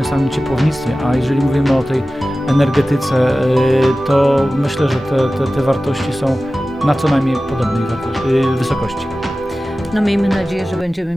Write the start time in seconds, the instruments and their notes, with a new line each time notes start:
Already playing: analog synth pad D3 A3 F#4, analog polysynth D4 F#4 A4
0.05 fm bass D2, synth arpeggio sound A3, synth bell A5, kick, closed hi-hat
0.18 synth arpeggio sound D4, closed hi-hat
0.32 fm bass D2, synth arpeggio sound F#4, closed hi-hat
0.46 fm bass D2, synth arpeggio sound A4, closed hi-hat
0.59 fm bass D2, synth arpeggio sound A5, kick, snare, clap, closed hi-hat
0.73 synth arpeggio sound A4, closed hi-hat
0.86 fm bass D2, synth arpeggio sound F#4, closed hi-hat
1.00 fm bass D2, synth arpeggio sound D4, closed hi-hat
1.13 fm bass D2, synth arpeggio sound A3, kick, closed hi-hat
1.27 synth arpeggio sound D4, closed hi-hat
1.40 fm bass D2, synth arpeggio sound F#4, closed hi-hat
1.54 fm bass D2, synth arpeggio sound A4, closed hi-hat
1.67 fm bass D2, synth arpeggio sound A5, kick, snare, clap, closed hi-hat
1.81 synth arpeggio sound A4, closed hi-hat
1.94 fm bass F#1, synth arpeggio sound F#4, closed hi-hat
2.08 synth arpeggio sound D4, closed hi-hat
2.21 fm bass G1, synth arpeggio sound G3, analog synth pad B3 G4, analog polysynth D4 G4 B4, synth bell B5, kick, closed hi-hat
2.35 synth arpeggio sound B3, closed hi-hat
2.48 fm bass G1, synth arpeggio sound D4, synth bell D6, closed hi-hat
2.62 fm bass G1, synth arpeggio sound G4, closed hi-hat
2.75 fm bass G1, synth arpeggio sound G5, kick, snare, clap, closed hi-hat
2.89 synth arpeggio sound G4, closed hi-hat
3.02 fm bass G1, synth arpeggio sound D4, synth bell C#6, closed hi-hat
3.16 fm bass G1, synth arpeggio sound B3, closed hi-hat
3.29 fm bass G1, synth arpeggio sound G3, kick, closed hi-hat
3.43 synth arpeggio sound B3, closed hi-hat
3.56 fm bass G1, synth arpeggio sound D4, synth bell B5, closed hi-hat
3.70 fm bass G1, synth arpeggio sound G4, closed hi-hat
3.83 fm bass G1, synth arpeggio sound G5, synth bell D6, kick, snare, clap, closed hi-hat
3.97 synth arpeggio sound G4, closed hi-hat
4.10 fm bass F#1, synth arpeggio sound D4, synth bell E6, closed hi-hat
4.24 synth arpeggio sound B3, closed hi-hat
4.38 fm bass G1, synth arpeggio sound G3, kick, closed hi-hat
4.51 synth arpeggio sound B3, closed hi-hat
4.65 fm bass G1, synth arpeggio sound D4, closed hi-hat
4.78 fm bass G1, synth arpeggio sound G4, synth bell D6, closed hi-hat
4.91 fm bass G1, synth arpeggio sound G5, kick, snare, clap, closed hi-hat
5.05 synth arpeggio sound G4, closed hi-hat
5.19 fm bass G1, synth arpeggio sound D4, synth bell D6, closed hi-hat
5.32 fm bass G1, synth arpeggio sound B3, closed hi-hat
5.46 fm bass G1, synth arpeggio sound G3, synth bell D6, kick, closed hi-hat
5.59 synth arpeggio sound B3, closed hi-hat
5.73 fm bass G1, synth arpeggio sound D4, closed hi-hat
5.86 fm bass G1, synth arpeggio sound G4, closed hi-hat
6.00 fm bass G1, synth arpeggio sound G5, kick, snare, clap, closed hi-hat
6.13 synth arpeggio sound G4, closed hi-hat
6.27 fm bass F#1, synth arpeggio sound D4, open hi-hat
6.40 synth arpeggio sound B3, closed hi-hat
6.54 fm bass E1, analog synth pad E3 G4, synth arpeggio sound G3, analog polysynth E4 G4 B4, synth bell B5, kick, closed hi-hat
6.67 synth arpeggio sound B3, closed hi-hat
6.81 fm bass E1, synth arpeggio sound E4, synth bell C#6, closed hi-hat
6.94 fm bass E1, synth arpeggio sound G4, closed hi-hat
7.08 fm bass E1, synth arpeggio sound G5, kick, snare, clap, closed hi-hat
7.21 synth arpeggio sound G4, closed hi-hat
7.35 fm bass E1, synth arpeggio sound E4, synth bell D6, closed hi-hat
7.48 fm bass E1, synth arpeggio sound B3, closed hi-hat
7.62 fm bass E1, synth arpeggio sound G3, synth bell E6, kick, closed hi-hat
7.75 synth arpeggio sound B3, closed hi-hat
7.89 fm bass E1, synth arpeggio sound E4, closed hi-hat
8.02 fm bass E1, synth arpeggio sound G4, closed hi-hat
8.16 fm bass E1, synth arpeggio sound G5, synth bell D6, kick, snare, clap, closed hi-hat
8.29 synth arpeggio sound G4, closed hi-hat
8.43 fm bass F#1, synth arpeggio sound E4, synth bell C#6, closed hi-hat
8.57 synth arpeggio sound B3, closed hi-hat
8.70 fm bass E1, synth arpeggio sound G3, synth bell B5, kick, closed hi-hat
8.83 synth arpeggio sound B3, closed hi-hat
8.97 fm bass E1, synth arpeggio sound E4, closed hi-hat
9.11 fm bass E1, synth arpeggio sound G4, closed hi-hat
9.24 fm bass E1, synth arpeggio sound G5, kick, snare, clap, closed hi-hat
9.38 synth arpeggio sound G4, closed hi-hat
9.51 fm bass E1, synth arpeggio sound E4, closed hi-hat
9.65 fm bass E1, synth arpeggio sound B3, closed hi-hat
9.78 fm bass E1, synth arpeggio sound G3, kick, closed hi-hat
9.92 synth arpeggio sound B3, closed hi-hat
10.05 fm bass E1, synth arpeggio sound E4, closed hi-hat
10.19 fm bass E1, synth arpeggio sound G4, closed hi-hat
10.32 fm bass E1, synth arpeggio sound G5, kick, snare, clap, closed hi-hat
10.46 synth arpeggio sound G4, closed hi-hat
10.59 fm bass F#1, analog synth pad E3 A3 F#4, analog polysynth E4 F#4 A4, synth arpeggio sound E4, closed hi-hat
10.73 synth arpeggio sound C#4, closed hi-hat